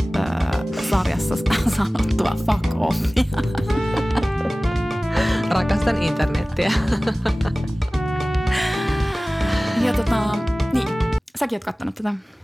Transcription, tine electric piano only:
0.00 0.29 E3 medium
0.00 0.29 A3 medium
0.00 0.30 D4 medium
0.00 0.30 G4 medium
0.00 0.30 A4 medium
0.50 0.95 E3 medium
0.50 0.96 A3 medium
0.50 0.96 D4 medium
0.50 0.96 G4 medium
0.50 0.96 C5 medium
1.17 1.70 E3 medium
1.17 1.70 A3 medium
1.17 1.70 D4 medium
1.17 1.71 G4 medium
1.17 1.71 B4 medium
1.98 2.41 E3 medium
1.98 2.41 A3 medium
1.98 2.41 D4 medium
1.98 2.42 G4 medium
1.98 2.42 C5 medium
2.63 3.08 E3 medium
2.63 3.08 A3 medium
2.63 3.08 D4 medium
2.63 3.08 G4 medium
2.63 3.08 B4 medium
3.31 3.68 E3 medium
3.31 3.68 A3 medium
3.31 3.69 D4 medium
3.31 3.69 G4 medium
3.31 3.70 B4 medium
3.68 4.21 B2 medium
3.68 4.22 E3 medium
3.68 4.22 A3 medium
3.68 4.22 D4 medium
3.68 4.22 G4 medium
4.48 4.92 B2 medium
4.48 4.93 D3 medium
4.48 4.93 A3 medium
4.48 4.93 D4 medium
4.48 4.93 A4 medium
5.15 5.53 B2 medium
5.15 5.53 E3 medium
5.15 5.53 A3 medium
5.15 5.53 D4 medium
5.15 5.55 G4 medium
5.54 6.40 B2 medium
5.54 6.40 E3 medium
5.54 6.40 A3 medium
5.54 6.40 D4 medium
5.54 6.41 G4 medium
6.59 7.04 B2 medium
6.59 7.04 E3 medium
6.59 7.04 A3 medium
6.59 7.05 D4 medium
6.59 7.05 G4 loud
7.27 7.71 B2 medium
7.27 7.71 E3 medium
7.27 7.71 A3 medium
7.27 7.71 D4 medium
7.27 7.72 E4 medium
7.93 8.46 B2 medium
7.93 8.46 E3 medium
7.93 8.46 A3 medium
7.93 8.46 D4 medium
7.93 8.46 F#4 medium
8.74 9.00 B2 medium
8.74 9.00 E3 medium
8.74 9.01 A3 medium
8.74 9.01 D4 medium
8.74 9.01 E4 medium
9.41 9.84 B2 medium
9.41 9.84 E3 medium
9.41 9.84 A3 medium
9.41 9.85 D4 medium
9.41 9.85 G4 medium
10.07 10.59 B2 medium
10.07 10.59 E3 medium
10.07 10.59 A3 medium
10.07 10.59 D4 medium
10.07 10.60 G4 medium
10.86 11.13 B2 medium
10.86 11.13 E3 medium
10.86 11.13 A3 medium
10.86 11.13 D4 medium
10.86 11.14 G4 medium

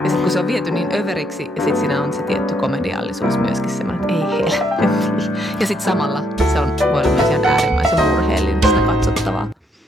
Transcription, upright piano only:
0.00 1.61 D2 soft
0.00 1.63 D3 soft
0.07 0.68 F#3 soft
0.11 1.66 B3 medium
0.70 1.61 F#3 soft
0.70 1.64 A3 soft
0.70 1.65 C#4 soft
1.58 3.19 G2 medium
1.58 3.21 F#3 soft
1.66 3.23 A3 soft
1.66 2.28 B3 medium
2.28 3.21 G3 soft
2.28 3.22 B3 soft
2.28 3.23 C#4 soft
3.22 4.80 C3 medium
3.22 3.98 G3 soft
3.22 4.81 A#3 soft
3.22 4.81 E4 medium
4.00 4.80 G3 soft
4.00 4.81 D4 soft
4.21 4.34 G4 soft
4.31 4.45 A#4 soft
4.42 4.59 C5 soft
4.51 4.67 D5 soft
4.61 4.73 E5 soft
4.71 4.85 G5 soft
4.78 6.38 A2 medium
4.78 6.39 E3 soft
4.78 5.83 G3 soft
4.83 6.40 D4 medium
5.85 6.39 G3 soft
5.85 6.39 A3 soft
5.85 6.38 E4 soft
6.40 7.04 E4 medium
6.40 6.80 F#4 medium
6.40 6.80 A4 medium
6.80 7.56 F#4 medium
6.80 7.19 B4 medium
6.80 7.20 D5 medium
7.04 7.55 F#3 medium
7.04 7.55 A3 soft
7.04 7.56 B3 medium
7.04 7.56 E4 medium
7.19 7.44 A4 medium
7.19 7.44 B4 medium
7.19 7.25 E5 medium
7.44 7.95 A4 medium
7.44 7.95 B4 medium
7.44 7.85 F#5 loud
7.85 7.97 E5 medium
7.97 9.08 F#3 soft
7.97 9.08 A3 soft
7.97 9.08 C4 soft
7.97 8.63 D#4 soft
7.97 8.63 F#4 medium
7.97 8.62 C5 medium
7.97 8.65 D#5 medium
8.63 9.39 D#4 medium
8.63 9.39 F#4 medium
8.63 9.38 C5 medium

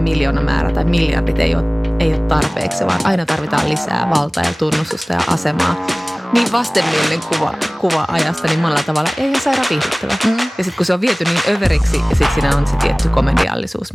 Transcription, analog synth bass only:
0.00 2.40 A1 loud
2.42 2.87 F#1 loud
2.89 3.15 A1 loud
3.47 3.85 C#2 medium
3.86 4.14 B1 loud
5.31 6.16 F#2 loud
6.17 6.45 B1 loud
6.46 6.91 F#1 loud
6.93 7.02 B1 loud
7.04 7.48 A1 loud
7.51 7.77 C#2 loud
8.09 8.47 E2 medium
8.48 8.75 C#2 loud
9.35 9.91 A1 loud
11.65 11.81 F#1 loud
11.84 12.10 A1 loud
12.13 12.50 E1 loud
12.52 12.96 F#1 medium
12.99 13.44 A1 medium

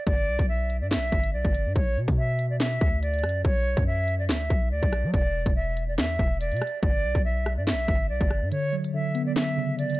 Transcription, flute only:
0.07 0.46 D5 loud
0.49 0.79 E5 medium
0.81 0.89 D5 medium
0.91 1.31 E5 medium
1.33 1.73 D5 medium
1.76 1.99 C#5 loud
2.18 2.48 E5 medium
2.50 2.58 D5 medium
2.60 3.00 E5 medium
3.02 3.42 D5 medium
3.45 3.84 C#5 loud
3.87 4.17 E5 medium
4.19 4.27 D5 medium
4.29 4.69 E5 medium
4.71 5.11 D5 medium
5.14 5.53 D5 loud
5.56 5.86 E5 medium
5.88 5.96 D5 medium
5.98 6.38 E5 medium
6.40 6.80 D5 medium
6.83 7.22 D5 loud
7.25 7.55 E5 medium
7.57 7.65 D5 medium
7.67 8.07 E5 loud
8.09 8.49 D5 medium
8.52 8.75 C#5 loud
8.94 9.24 E5 medium
9.26 9.34 D5 medium
9.36 9.76 E5 loud
9.78 9.99 D5 medium

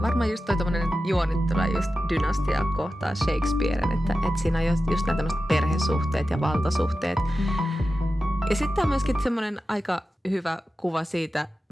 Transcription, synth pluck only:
0.00 0.50 D3 medium
0.00 0.50 F#3 medium
0.09 0.50 D5 medium
0.50 0.92 E3 loud
0.71 1.54 G3 medium
0.93 1.33 E3 medium
1.34 2.17 E3 medium
1.55 2.17 G3 medium
1.75 2.17 E5 loud
2.17 2.58 G2 loud
2.38 3.21 D3 medium
2.59 2.99 G2 medium
3.01 3.84 G2 loud
3.22 3.84 D3 medium
3.42 3.84 D4 loud
3.84 4.24 E3 loud
4.05 4.87 G3 medium
4.25 4.66 E3 medium
4.67 5.50 E3 medium
4.88 5.50 G3 medium
5.09 5.50 E5 loud
5.50 5.91 D3 loud
5.71 6.53 F#3 medium
5.92 6.32 D3 medium
6.34 7.17 D3 medium
6.54 7.17 F#3 medium
6.75 7.17 D5 medium
7.17 7.58 E3 medium
7.38 8.20 G3 medium
7.59 7.99 E3 medium
8.01 8.84 E3 medium
8.21 8.84 G3 medium
8.42 8.84 E5 loud
8.84 9.24 G2 loud
9.04 9.28 D3 medium

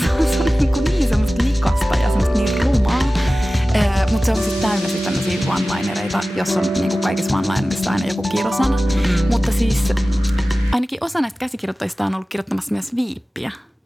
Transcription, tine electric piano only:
0.04 0.12 B3 medium
0.04 1.63 G4 medium
0.04 1.64 B4 medium
0.08 2.19 C4 medium
0.08 1.65 D5 medium
1.67 1.81 D5 medium
1.67 1.81 B5 medium
1.82 2.07 C5 medium
1.82 2.07 A5 medium
2.08 2.34 G4 medium
2.08 2.34 E5 medium
2.19 4.30 B3 medium
2.19 4.30 F#4 medium
2.19 4.31 A4 medium
2.23 3.80 D5 medium
3.01 3.26 A5 medium
3.28 3.78 F#5 medium
3.82 4.31 D5 medium
4.33 4.41 F#3 medium
4.33 6.45 E4 medium
4.33 6.45 F#4 medium
4.37 6.46 G3 medium
4.37 6.46 D5 medium
6.47 8.06 G3 medium
6.47 8.06 E4 medium
6.47 8.07 F#4 medium
6.52 6.57 D5 medium
6.58 7.85 E5 medium
8.25 8.36 A5 medium
8.37 8.51 D5 medium
8.37 8.51 B5 medium
8.52 8.77 F#5 medium
8.52 8.77 D6 medium
8.62 10.73 G3 medium
8.62 10.73 C4 medium
8.62 10.73 D4 medium
8.66 10.73 B4 medium

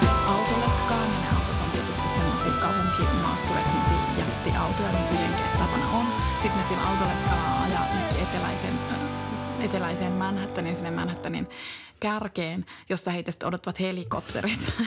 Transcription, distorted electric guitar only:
0.01 0.44 E3 loud
0.01 0.45 C4 loud
0.01 0.45 E4 loud
0.01 0.46 G4 loud
0.45 0.88 B3 medium
0.45 0.69 D4 loud
0.45 0.66 G4 loud
0.68 0.89 D4 medium
0.68 0.90 G4 medium
0.89 1.30 B3 medium
0.89 1.12 D4 medium
0.89 1.09 G4 medium
1.10 1.32 D4 medium
1.10 1.30 G4 medium
1.31 1.71 B3 medium
1.31 1.54 D4 medium
1.31 1.52 G4 medium
1.52 1.74 D4 medium
1.52 1.75 G4 medium
1.72 2.13 B3 medium
1.72 1.96 D4 medium
1.72 1.93 G4 medium
1.93 2.15 D4 medium
1.93 2.17 G4 medium
2.14 2.58 B3 medium
2.14 2.36 D4 medium
2.14 2.34 G4 medium
2.34 2.81 D4 medium
2.34 2.79 G4 medium
2.79 3.00 D4 medium
2.79 3.02 G4 medium
3.00 3.41 F#3 medium
3.00 3.22 A3 medium
3.00 3.21 D4 medium
3.00 3.19 F#4 medium
3.21 3.44 A3 medium
3.21 3.44 D4 medium
3.21 3.45 F#4 medium
3.42 3.85 F#3 medium
3.42 3.66 A3 medium
3.42 3.65 D4 medium
3.42 3.63 F#4 medium
3.64 3.86 A3 soft
3.64 3.87 D4 medium
3.64 3.87 F#4 medium
3.86 4.28 F#3 medium
3.86 4.09 A3 medium
3.86 4.08 D4 medium
3.86 4.07 F#4 medium
4.08 4.50 A3 soft
4.08 4.50 D4 medium
4.08 4.49 F#4 medium
4.50 4.70 E3 medium
4.50 4.69 A3 medium
4.50 4.71 C#4 medium
4.50 4.72 A4 medium
4.70 5.11 E3 medium
4.70 4.92 A3 medium
4.70 4.91 C#4 medium
4.70 4.90 A4 medium
4.91 5.12 A3 medium
4.91 5.12 C#4 medium
4.91 5.13 A4 medium
5.12 5.53 E3 medium
5.12 5.35 A3 medium
5.12 5.34 C#4 medium
5.12 5.33 A4 medium
5.34 5.54 A3 soft
5.34 5.55 C#4 medium
5.34 5.56 A4 medium
5.54 5.97 E3 medium
5.54 5.77 A3 medium
5.54 5.76 C#4 medium
5.54 5.75 A4 medium
5.76 6.19 A3 medium
5.76 6.18 C#4 medium
5.76 6.17 A4 medium
6.18 6.37 C4 medium
6.18 6.39 E4 medium
6.18 6.40 G4 medium
6.38 6.81 C4 medium
6.38 6.62 E4 medium
6.38 6.60 G4 medium
6.61 6.82 E4 soft
6.61 6.83 G4 medium
6.82 7.25 C4 medium
6.82 7.05 E4 medium
6.82 7.02 G4 medium
7.04 7.26 E4 soft
7.04 7.27 G4 medium
7.26 7.69 C4 medium
7.26 7.48 E4 medium
7.26 7.46 G4 medium
7.47 7.90 E4 soft
7.47 7.87 G4 medium
7.88 8.11 E4 medium
7.88 8.09 G4 medium
8.10 11.60 B3 medium
8.10 11.62 D4 medium
8.10 11.63 G4 medium

